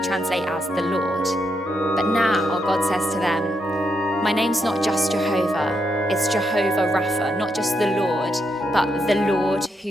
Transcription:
Already playing: bassoon F#2, french horn C#4, oboe A#4, clarinet C#5, flute A#5
0.17 french horn C#4, oboe A#4, clarinet D#5
0.68 bassoon F#2, french horn C#4, oboe A#4, clarinet C#5, flute C#6
1.18 french horn C#4, oboe A#4, clarinet B4
1.66 bassoon G2, french horn D#4, clarinet A#4, oboe C#5, flute D#6
2.14 french horn D#4, oboe C#5
2.62 bassoon G2, french horn D#4, oboe C#5, clarinet D#5, flute B5
3.12 french horn D#4, clarinet C#5, oboe C#5
3.60 bassoon G2, french horn D#4, oboe C#5, clarinet D#5, flute A#5
4.12 french horn D#4, oboe C#5, clarinet F5
4.60 bassoon G2, french horn D#4, oboe C#5, clarinet D#5, flute G5
5.09 french horn D#4, oboe C#5, flute D#5
5.56 bassoon G#2, french horn D#4, oboe B4, clarinet C#5, flute F5
6.04 french horn D#4, oboe B4
6.53 bassoon G#2, french horn D#4, oboe B4, flute F#5
7.04 french horn D#4, oboe B4
7.55 bassoon B2, french horn D#4, oboe B4, clarinet B4, flute G#5
8.07 french horn D#4, oboe B4, flute A#5
8.60 bassoon C#2, french horn D4, clarinet A#4, oboe B4, flute G#5
9.15 french horn D4, clarinet G#4, oboe B4

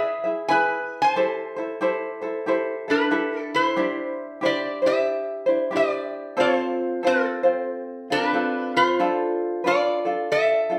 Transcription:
Already playing: ukulele E4 G#4 B4 E5, resonator guitar played with a steel bar G#4 E5
0.24 ukulele E4 G#4 E5
0.48 ukulele E4 G#4 B4 E5, resonator guitar played with a steel bar B4 G#5
1.02 resonator guitar played with a steel bar C5 A5
1.16 ukulele E4 G4 A4 C5
1.56 ukulele E4 A4 C5
1.81 ukulele E4 G4 A4 C5
2.21 ukulele E4 A4 C5
2.46 ukulele E4 G4 A4 C5
2.88 resonator guitar played with a steel bar D4 B4, ukulele E4 A4
3.11 ukulele E4 G4 A4
3.40 resonator guitar played with a steel bar A4
3.54 resonator guitar played with a steel bar E4 C5
3.76 ukulele D4 E4 G4 C5
4.41 ukulele D4 E4 G4 C5
4.45 resonator guitar played with a steel bar G4 D5
4.82 ukulele D4 E4 C5
4.86 resonator guitar played with a steel bar G4 E5
5.46 ukulele D4 E4 C5
5.71 ukulele D4 E4 G4 C5
5.76 resonator guitar played with a steel bar G4 D5
6.37 ukulele C4 F4 A4 C5, resonator guitar played with a steel bar F4
6.41 resonator guitar played with a steel bar C5
7.03 ukulele C4 F4 A4 C5, resonator guitar played with a steel bar C4
7.07 resonator guitar played with a steel bar A4
7.43 ukulele C4 F4 C5
8.10 ukulele C4 F4, resonator guitar played with a steel bar D4 B4
8.33 ukulele C4 F4 A4
8.77 resonator guitar played with a steel bar F4 C5
8.99 ukulele D4 F4 A4
9.64 ukulele D4 F4 A4 B4, resonator guitar played with a steel bar F4 D5
10.05 ukulele D4 F4 A4
10.32 resonator guitar played with a steel bar A4 E5
10.70 ukulele D4 F4 A4

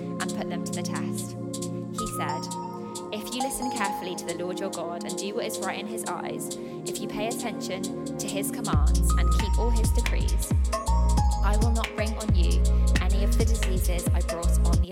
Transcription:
Already playing: ambient pad A#2 F3 G#3 C#4 F4 C5
0.20 shaker
0.29 shaker
0.73 shaker
0.95 shaker
1.18 shaker
1.54 shaker
1.62 ambient pad G#3 D#4 A#4 C5, shaker
1.98 synth bell D#6, shaker
2.06 shaker
2.29 synth bell A#5
2.51 shaker
2.95 shaker
3.32 shaker
3.40 synth bell G#5, shaker
3.62 synth bell G#5
3.76 shaker
3.84 shaker
4.29 shaker
4.73 shaker
5.09 shaker
5.18 ambient pad D#3 A#3 C#4 G4, shaker
5.54 shaker
5.62 shaker
6.06 shaker
6.51 shaker
6.87 shaker
6.95 shaker
7.31 shaker
7.39 shaker
7.84 shaker
8.06 shaker
8.20 shaker
8.28 shaker
8.65 shaker
8.73 sub bass A#1, ambient pad A#3 G#4 C5 C#5 D#5, kick
8.87 shaker
8.95 cabasa
9.09 synth bell D#6, shaker
9.32 shaker
9.39 synth bell A#5, finger snap, kick, cabasa
9.54 sub bass G#1, shaker
9.76 cabasa, shaker
9.84 sub bass G#1, kick, cabasa
9.98 shaker
10.06 finger snap
10.20 kick, shaker
10.28 cabasa
10.42 shaker
10.51 kick
10.65 shaker
10.73 synth bell C#6, cabasa, low woodblock
10.87 sub bass A#1, synth bell A#5, shaker
11.09 shaker
11.17 synth bell G#5, kick, cabasa
11.31 sub bass G#1, synth bell G#5, shaker
11.54 shaker
11.62 kick, cabasa
11.76 shaker
11.84 finger snap
11.98 kick, low woodblock, shaker
12.06 cabasa
12.21 shaker
12.28 sub bass A#1, kick
12.43 shaker
12.51 cabasa
12.65 shaker
12.87 shaker
12.95 finger snap, kick, cabasa
13.10 sub bass G#1, shaker
13.32 cabasa, shaker
13.40 sub bass G#1, kick, cabasa
13.54 shaker
13.63 finger snap
13.76 kick, shaker
13.85 cabasa
13.99 shaker
14.06 kick
14.21 shaker
14.29 cabasa, low woodblock
14.43 sub bass A#1, shaker
14.65 shaker
14.73 kick, cabasa

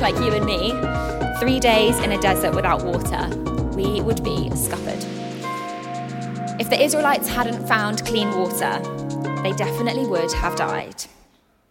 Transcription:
Already playing: log drum bass C2, tine electric piano C3 C4 D4 E4 B4, analog synth pad C3 E4 B4, harp G#4 B4 C#5 D#5
0.04 cross-stick, snare, high agogo, shaker
0.16 log drum bass E2, harp D#5, shaker
0.30 snare, shaker
0.41 log drum bass B1, tine electric piano B2 B3 C#4 D#4 A#4, analog synth pad B3 D#4 A#4, kick, high agogo, shaker
0.57 shaker
0.69 harp D#5, shaker
0.83 log drum bass B1, harp F5, cross-stick, shaker
0.95 kick, high agogo, low woodblock, shaker
1.09 cross-stick, shaker
1.21 log drum bass A#1, harp F#5, cross-stick, shaker
1.35 high agogo, shaker
1.46 log drum bass B1, tine electric piano D#3 B3 C#4 D#4 F#4, kick, shaker
1.62 shaker
1.73 harp A#4, cross-stick, high agogo, shaker
1.88 log drum bass A#1, harp B4, shaker
2.00 harp C#5, kick, clap, shaker
2.14 high agogo, shaker
2.26 log drum bass A#1, harp D#5, shaker
2.41 shaker
2.51 log drum bass B1, tine electric piano B2 B3 C#4 D#4 G#4, kick, high agogo, shaker
2.61 tine electric piano A#4
2.79 shaker
2.93 log drum bass G#1, cross-stick, shaker
3.05 kick, high agogo, low woodblock, shaker
3.20 log drum bass A#1, cross-stick, shaker
3.31 cross-stick, shaker
3.46 log drum bass A#1, high agogo, shaker
3.57 log drum bass A#1, tine electric piano B2 B3 C#4 D#4 A4, kick, high tom, shaker
3.66 tine electric piano A#4
3.72 shaker
3.84 log drum bass B1, tine electric piano F5, mid tom, high agogo, shaker
3.98 log drum bass C#2, shaker
4.11 log drum bass B1, tine electric piano F#5, kick, mid tom, low woodblock, shaker
4.25 mid tom, high agogo, shaker
4.37 log drum bass A#1, tine electric piano A#5, floor tom, shaker
4.51 log drum bass B1, floor tom, shaker
4.60 analog synth pad C3 F#3 G#3 A#3 F5, tine electric piano G#3 D#4 F4 F#4, downlifter, shaker
4.65 tine electric piano A#4 C5
4.78 shaker
4.89 shaker
5.03 shaker
5.16 shaker
5.31 shaker
5.42 harp C5, shaker
5.56 shaker
5.68 shaker
5.83 shaker
5.94 shaker
6.09 shaker
6.22 shaker
6.35 shaker
6.47 shaker
6.62 shaker
6.71 tine electric piano G#3 D#4 F4 F#4, shaker
6.76 tine electric piano A#4 C5
6.88 shaker
7.00 shaker
7.14 shaker
7.26 shaker
7.41 shaker
7.52 shaker
7.67 shaker
7.79 shaker
7.93 shaker
8.05 harp A#4, shaker
8.19 harp C5, shaker
8.30 tine electric piano G#3 D#4 F4 F#4 A#4 C5, shaker
8.45 shaker
8.55 tine electric piano C#3 G#3 D#4, analog synth pad C#3 C#4 D#4, shaker
8.60 tine electric piano F4 D#5, harp C#5
8.72 shaker
8.84 high agogo, shaker
8.98 shaker
9.10 shaker
9.24 harp C5, cross-stick, shaker
9.37 high agogo, low woodblock, shaker
9.51 cross-stick, shaker
9.63 harp A#4, cross-stick, shaker
9.77 high agogo, shaker
9.89 shaker
10.04 shaker
10.15 harp A#4, cross-stick, high agogo, shaker
10.30 harp C5, shaker
10.41 tine electric piano C#3 G#3 D#4 F4 C5, harp D#5, low woodblock, shaker
10.56 high agogo, shaker
10.68 harp C#5, shaker

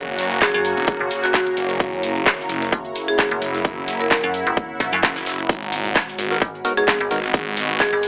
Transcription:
Already playing: detuned saw bass F#1, analog synth pad C#3 A#3 F#4, ambient pad F#4 C#5 G#5 A#5
0.18 detuned saw bass F#1, snare, closed hi-hat, open hi-hat, shaker
0.31 closed hi-hat, shaker
0.41 marimba G#4, kick, snare, clap, closed hi-hat, shaker
0.54 fm bass F#2, marimba G#4
0.65 closed hi-hat, open hi-hat, shaker
0.77 detuned saw bass E1, closed hi-hat, shaker
0.87 kick, closed hi-hat, shaker
1.00 fm bass F#1
1.11 closed hi-hat, open hi-hat, shaker
1.23 marimba F#4, clap, closed hi-hat, shaker
1.34 marimba F#4, kick, snare, clap, closed hi-hat, shaker
1.47 closed hi-hat
1.57 detuned saw bass F#1, closed hi-hat, open hi-hat, shaker
1.70 closed hi-hat, shaker
1.80 detuned saw bass F#1, analog synth pad E4, kick, closed hi-hat, shaker
1.93 closed hi-hat
2.03 closed hi-hat, open hi-hat, shaker
2.16 ambient pad F#5, closed hi-hat, shaker
2.26 kick, snare, clap, closed hi-hat, shaker
2.39 snare
2.49 detuned saw bass F#1, closed hi-hat, open hi-hat, shaker
2.62 snare, closed hi-hat, shaker
2.72 fm bass F#1, kick, closed hi-hat, shaker
2.85 closed hi-hat
2.95 open hi-hat, shaker
3.08 marimba G#4, closed hi-hat, shaker
3.18 detuned saw bass F#1, kick, snare, clap, closed hi-hat, shaker
3.31 fm bass F#1, closed hi-hat
3.42 detuned saw bass F#1, closed hi-hat, open hi-hat, shaker
3.54 snare, closed hi-hat, shaker
3.65 detuned saw bass F#1, kick, closed hi-hat, shaker
3.87 detuned saw bass F#1, snare, closed hi-hat, open hi-hat, shaker
4.00 marimba A#4, closed hi-hat, shaker
4.11 marimba A#4, kick, snare, clap, closed hi-hat, shaker
4.24 fm bass F#2
4.34 closed hi-hat, open hi-hat, shaker
4.47 fm bass E1, closed hi-hat, shaker
4.57 kick, closed hi-hat, shaker
4.80 fm bass A#1, kick, closed hi-hat, open hi-hat, shaker
4.93 fm bass F#2, clap, closed hi-hat, shaker
5.03 detuned saw bass F#1, kick, snare, clap, closed hi-hat, shaker
5.16 detuned saw bass F#1, snare, closed hi-hat
5.26 snare, closed hi-hat, open hi-hat, shaker
5.39 closed hi-hat, shaker
5.49 detuned saw bass G#1, analog synth pad B2 G#3 F#4, ambient pad G#4, kick, closed hi-hat, shaker
5.63 ambient pad B5, closed hi-hat
5.71 ambient pad D#5, closed hi-hat, open hi-hat, shaker
5.85 closed hi-hat, shaker
5.95 kick, snare, clap, closed hi-hat, shaker
6.08 snare
6.18 detuned saw bass G#1, closed hi-hat, open hi-hat, shaker
6.31 synth stab B3 D#4 F#4 A#4, snare, closed hi-hat, shaker
6.42 fm bass G#1, kick, closed hi-hat, shaker
6.55 closed hi-hat
6.65 synth stab B3 D#4 F#4 A#4, closed hi-hat, open hi-hat, shaker
6.77 synth stab B3 D#4 F#4 C#5, marimba G#4, closed hi-hat, shaker
6.88 detuned saw bass G#1, kick, snare, clap, closed hi-hat, shaker
7.00 fm bass G#1, closed hi-hat
7.11 detuned saw bass G#1, synth stab B3 D#4 F#4 A#4, closed hi-hat, open hi-hat, shaker
7.24 snare, closed hi-hat, shaker
7.34 detuned saw bass G#1, kick, closed hi-hat, shaker
7.57 detuned saw bass G#1, snare, closed hi-hat, open hi-hat, shaker
7.70 closed hi-hat, shaker
7.80 marimba G#4, kick, snare, clap, closed hi-hat, shaker
7.93 fm bass G#1, marimba G#4
8.03 closed hi-hat, open hi-hat, shaker

